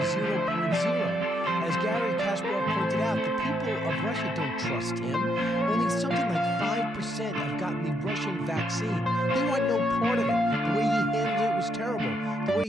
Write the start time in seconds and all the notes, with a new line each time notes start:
Already playing: E4
0.00 D3 F3 A3 C5
0.22 D3 F3 A3 E4
0.46 F3 A3 E4 E5
0.71 F3 G3 C4 F4 A4 D5
0.94 C4 F4 A4
1.20 G3 C4 F4 A4
1.44 F3 G3 C4 F4 A4 C5
1.68 G3 C4 F4 A4 C5
1.93 F3 G3 C4 F4 A4
2.17 G3 C4 F4 A4 D5
2.41 C4 F4 A4 C5
2.66 A2 E3 A3 C4 E4 A4
2.91 A3 C4 E4 A4
3.15 A3 C4 E4 A4
3.40 A2 E3 A3 C4 E4 A4
3.65 A3 C4 E4 A4
3.89 A2 E3 A3 C4 E4 A4
4.13 A3 C4 E4 A4
4.38 A3 C4 E4 A4
4.62 A#2 F3 A#3 C#4 F4 C5
5.14 C5
5.36 A#2 F3 A#3 C#4 F4 C5
5.61 C#5
6.10 A#2 F3 A#3 C#4 F4 C5 F5
6.35 F5
6.59 D3 A3 D4 F4 A4
7.33 D3 A3 D4 F4 A4
8.07 D3 A3 D4 F4 A4
8.56 A#2 F3 A#3 C#4 F4 C5
9.06 C5
9.29 A#2 F3 A#3 C#4 F4 C5
9.54 C#5
10.02 A#2 F3 A#3 C#4 F4 C5 C#5
10.29 F5
10.51 D3 A3 D4 F4
11.25 D3 A3 D4 F4
11.98 D3 A3 D4 F4
12.48 G2 D5